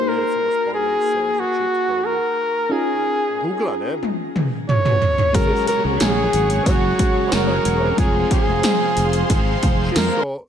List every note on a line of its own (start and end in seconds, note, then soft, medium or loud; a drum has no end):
0.00 2.33 A#3 medium
0.00 2.34 D#4 medium
0.00 2.34 F#4 medium
0.00 2.34 A#4 medium
0.08 0.73 A#4 loud
0.74 1.41 G#4 loud
1.40 2.07 F#4 loud
2.06 2.74 A#4 medium
2.69 5.30 C#4 medium
2.69 5.30 D#4 medium
2.69 5.31 F4 medium
2.69 5.31 G#4 medium
2.69 3.70 G#4 medium
4.03 high tom medium
4.36 mid tom medium
4.69 5.37 C#5 loud
4.69 mid tom medium
4.85 mid tom medium
5.02 floor tom loud
5.18 floor tom medium
5.33 5.47 F#1 loud
5.33 6.64 F#2 medium
5.33 6.66 C#3 medium
5.33 6.95 G#3 medium
5.33 6.96 C#4 medium
5.33 6.96 F#4 medium
5.33 10.24 G#4 medium
5.33 6.96 G#4 medium
5.33 5.68 A#4 loud
5.33 7.95 C#5 medium
5.33 7.96 F#5 medium
5.33 7.95 C#6 medium
5.33 kick loud
5.33 closed hi-hat medium
5.37 6.67 F#3 medium
5.67 5.83 A#4 loud
5.67 closed hi-hat medium
5.84 5.97 C#2 medium
6.00 6.26 A#1 medium
6.00 6.63 G#4 loud
6.00 snare loud
6.00 closed hi-hat medium
6.00 tambourine medium
6.33 6.58 G#1 medium
6.33 closed hi-hat medium
6.50 closed hi-hat medium
6.66 6.91 F#1 medium
6.66 7.30 F#2 medium
6.66 7.32 C#3 medium
6.66 7.33 F#3 medium
6.66 7.35 F#4 medium
6.66 kick loud
6.66 closed hi-hat medium
6.99 7.96 G#3 medium
6.99 7.98 C#4 soft
6.99 7.98 F#4 soft
6.99 7.98 G#4 medium
6.99 kick medium
6.99 closed hi-hat medium
7.31 7.57 F#1 medium
7.31 7.97 F#2 medium
7.31 7.98 C#3 medium
7.31 7.99 F#3 medium
7.31 7.98 A#4 loud
7.31 snare loud
7.31 closed hi-hat medium
7.31 tambourine medium
7.65 7.90 E1 medium
7.65 closed hi-hat medium
7.97 8.23 F1 loud
7.97 9.28 F2 medium
7.97 9.29 C3 medium
7.97 10.24 G#3 medium
7.97 10.24 C4 medium
7.97 10.24 F4 medium
7.97 8.29 G#4 loud
7.97 10.24 G#4 medium
7.97 10.24 C5 medium
7.97 10.24 F5 medium
7.97 10.24 C6 medium
7.97 kick loud
7.97 closed hi-hat medium
8.01 9.30 F3 medium
8.31 9.66 G#4 loud
8.31 kick loud
8.31 closed hi-hat medium
8.47 8.60 F1 medium
8.63 snare loud
8.63 closed hi-hat medium
8.63 tambourine medium
8.97 9.22 F1 loud
8.97 closed hi-hat medium
9.13 closed hi-hat medium
9.29 9.55 G#1 loud
9.29 9.94 F2 medium
9.29 9.95 C3 medium
9.29 9.96 F3 medium
9.29 kick loud
9.29 closed hi-hat medium
9.63 9.88 F1 medium
9.63 kick medium
9.63 closed hi-hat medium
9.95 10.24 F2 medium
9.95 10.08 F2 loud
9.95 10.24 C3 medium
9.95 10.24 F3 medium
9.95 10.24 A#4 loud
9.95 snare loud
9.95 closed hi-hat medium
9.95 tambourine medium